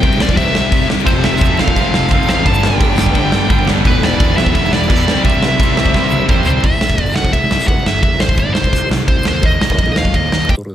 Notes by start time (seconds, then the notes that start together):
Already playing: G5
0.02 C2 C3 G3 C4, kick, crash
0.18 C2 C3 G3 C4 D5, snare
0.29 kick
0.35 C2 C3 G3 C4 E5, kick, crash
0.55 C2, snare
0.70 C2 C3 G3 C4, kick, crash
0.87 C2 C3 G3 C4, snare
1.05 F1 F2 C3 F3 A3 C4 C5, kick, crash
1.24 E5, snare
1.39 F1 F2 C3 F3 A3 C4, kick, crash
1.58 F1 F2 C3 F3 A3 C4 F5, snare
1.68 kick
1.75 F1 F2 C3 F3 A3 C4, kick, crash
1.93 F1, snare
2.09 F1 F2 C3 F3 A3 C4, kick, crash
2.26 F2 C3 F3 A3 C4, snare
2.30 A1 F5
2.43 G1 G2 D3 G3 B3 D4 A5, kick, crash
2.63 G5, snare
2.79 G1 G2 D3 G3 B3 D4, kick, crash
2.98 G1 G2 D3 G3 B3 D4, snare
3.06 kick
3.14 G1 G2 D3 G3 B3 D4, kick, crash
3.32 G1, snare
3.49 G1 G2 D3 G3 B3 D4, kick, crash
3.66 G1 G2 D3 G3 B3 D4, snare
3.82 E1 E2 B2 E3 G3 B3 E4, kick, crash
3.87 B4
4.03 D5, snare
4.18 E1 E2 B2 E3 G3 B3 E4, kick, crash
4.35 E1 E2 B2 E3 G3 B3 E4 E5, snare
4.46 kick
4.53 E1 E2 B2 E3 G3 B3 E4 E5, kick, crash
4.72 E1 D5, snare
4.88 E1 E2 B2 E3 G3 B3 E4, kick, crash
5.06 C2 C3 G3 C4 E4, snare
5.24 C2 C3 G3 C4 E4 E5, kick, crash
5.43 snare
5.60 C2 C3 G3 C4 E4, kick, crash
5.77 C2 C3 G3 C4 E4, snare
5.86 kick
5.94 C2 C3 G3 C4 E4, kick, snare
6.12 C2, high tom
6.29 C2 C3 G3 C4 E4 C5, kick, mid tom
6.46 C2 C3 G3 C4 E4 C5, floor tom
6.64 C2 E5, kick, ride
6.81 A1, snare
6.90 kick
6.98 G1, kick, ride
7.16 C2 F#5, snare
7.25 kick
7.33 C2 E5, kick, ride
7.51 C2, snare
7.67 C2 F#5, kick, ride
7.85 G1 E5, snare
8.03 C2 E5, kick, ride
8.20 A1 C5, snare
8.29 kick
8.37 G1 D5, kick, ride
8.54 C2 C5, snare
8.64 kick
8.73 C2, kick, ride
8.90 C2, snare
9.08 C2 C5, kick, ride
9.25 D#2 C5, snare
9.43 D#2 D#5, kick, ride
9.61 C2, snare
9.70 kick
9.79 A#1, kick, ride
9.95 D#2 F5, snare
10.05 kick
10.14 D#2 D#5, kick, ride
10.31 D#2, snare
10.49 D#2 G5, kick, ride